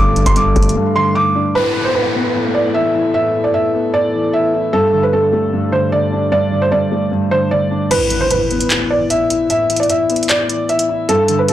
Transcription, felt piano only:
Already playing: D6
0.26 C6
0.36 D6
0.96 C6
1.15 D6
1.55 B4
1.85 C5
1.95 B4
2.55 D5
2.74 E5
3.14 E5
3.44 D5
3.54 E5
3.94 D5
4.33 E5
4.73 A4
5.03 B4
5.13 A4
5.72 C5
5.92 D5
6.32 D5
6.62 C5
6.72 D5
7.31 C5
7.51 D5
7.91 B4
8.21 C5
8.31 B4
8.90 D5
9.10 E5
9.50 E5
9.80 D5
9.90 E5
10.30 D5
10.69 E5
11.09 A4
11.39 B4
11.49 A4

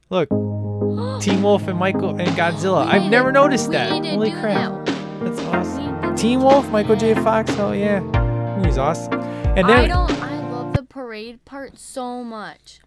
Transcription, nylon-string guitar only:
0.31 G#2
0.64 G#3
0.97 C4
1.29 D#4
1.62 D#3
1.94 C4
2.27 G#3
2.60 C4
2.92 D#3
3.25 G3
3.58 A#3
3.90 D#4
4.23 G3
4.55 A#3
4.88 G3
5.21 A#3
5.53 F2
5.86 D#3
6.18 A3
6.51 D#4
6.84 C3
7.16 A3
7.49 D#3
7.81 A3
8.14 A#2
8.47 F3
8.79 C4
9.12 D4
9.44 D3
9.77 C4
10.10 F3
10.42 C4

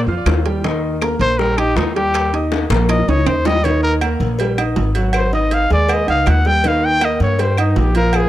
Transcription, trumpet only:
1.21 C5
1.38 A#4
1.58 G4
1.77 D#4
1.95 G4
2.90 D#5
3.09 C#5
3.27 C5
3.47 D#5
3.64 C#5
3.83 A#4
5.16 C5
5.34 D#5
5.54 F5
5.73 D5
5.93 D#5
6.10 F5
6.29 F#5
6.47 G5
6.68 F5
6.85 G5
7.05 D#5
7.22 C#5
7.41 C5
7.60 D#4
7.79 G4
7.96 A#4
8.16 G#4

